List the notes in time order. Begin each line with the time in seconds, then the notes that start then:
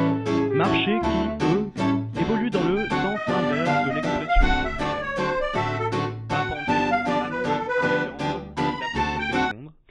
Already playing: A1 B4
0.11 A4
0.25 E3 G3 C#4 E4 G#4 A4
0.50 G4
0.64 E3 G3 C#4 E4 F#4 A4
0.88 F4
1.01 D2 D3 A3 C4 E4 F#4 A4
1.25 A3
1.40 D3 A3 C4 F#4 A4
1.75 A1 E3 G3 C#4
1.80 E4 A4
2.13 D2 D3 A3 C4 F#4
2.17 A4
2.54 D3 A3 C4 F#4 A4
2.76 G5
2.90 D3 A3 C4 F#4 A4 F#5
3.14 D#5
3.26 G1 D3 F3 B3 D4 G4 D5
3.51 E5
3.65 D3 F3 B3 D4 G4 F5
3.89 D#5
4.03 D3 F3 B3 D4 G4 E5
4.27 F5
4.40 D2 D3 A3 C4 F#4 A4 F#5
4.64 E5
4.79 D3 A3 C4 F#4 A4 D5
5.02 C#5
5.17 D3 A3 C4 F#4 A4 C5
5.40 D5
5.53 A1 D3 A3 C4 F#4 A4 E5
5.78 A4
5.92 D3 A3 C4 F#4 A4
6.29 D3 A3 C4 F#4 A4 F#5
6.54 G5
6.67 G1 D3 F3 B3 D4 G4 A5
6.91 F5
7.05 D3 F3 B3 D4 G4 D5
7.30 B4
7.44 D3 F3 B3 D4 G4 A4
7.68 B4
7.81 D2 D3 F3 B3 D4 G4
8.19 D3 F3 B3 D4 G4
8.57 D3 F3 B3 D4 G4 B5
8.80 A#5
8.93 D2 D3 A3 C4 F#4 A4 A5
9.19 G5
9.31 D3 A3 C4 F#4 A4 F#5